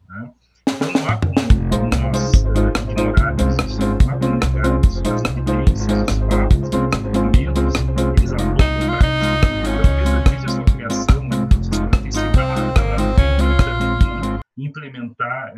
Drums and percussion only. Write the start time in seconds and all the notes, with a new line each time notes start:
0.67 snare
0.81 snare
0.95 snare
1.09 mid tom
1.22 floor tom
1.37 snare
1.50 kick, closed hi-hat
1.72 closed hi-hat
1.92 cross-stick, closed hi-hat
2.14 closed hi-hat
2.34 kick, closed hi-hat
2.56 closed hi-hat
2.75 cross-stick, closed hi-hat
2.98 closed hi-hat
3.17 kick, closed hi-hat
3.39 closed hi-hat
3.59 cross-stick, closed hi-hat
3.81 closed hi-hat
4.00 kick, closed hi-hat
4.22 closed hi-hat
4.42 cross-stick, closed hi-hat
4.64 closed hi-hat
4.83 kick, closed hi-hat
5.05 closed hi-hat
5.25 cross-stick, closed hi-hat
5.47 closed hi-hat
5.67 kick, closed hi-hat
5.89 closed hi-hat
6.08 cross-stick, closed hi-hat
6.31 closed hi-hat
6.51 kick, closed hi-hat
6.72 closed hi-hat
6.93 cross-stick, closed hi-hat
7.14 closed hi-hat
7.34 kick, closed hi-hat
7.56 closed hi-hat
7.75 cross-stick, closed hi-hat
7.98 closed hi-hat
8.17 kick, closed hi-hat
8.39 closed hi-hat
8.59 kick, cross-stick, closed hi-hat
8.81 closed hi-hat
9.01 kick, closed hi-hat
9.23 closed hi-hat
9.43 kick, cross-stick, closed hi-hat
9.65 closed hi-hat
9.84 kick, closed hi-hat
10.06 closed hi-hat
10.26 kick, cross-stick, closed hi-hat
10.48 closed hi-hat
10.67 kick, closed hi-hat
10.90 closed hi-hat
11.09 kick, cross-stick, closed hi-hat
11.32 closed hi-hat
11.51 kick, closed hi-hat
11.73 closed hi-hat
11.93 kick, cross-stick, closed hi-hat
12.14 closed hi-hat
12.34 kick, closed hi-hat
12.56 closed hi-hat
12.76 kick, cross-stick, closed hi-hat
12.98 closed hi-hat
13.18 kick, closed hi-hat
13.39 closed hi-hat
13.59 kick, cross-stick, closed hi-hat
13.81 closed hi-hat
14.01 kick, closed hi-hat
14.23 closed hi-hat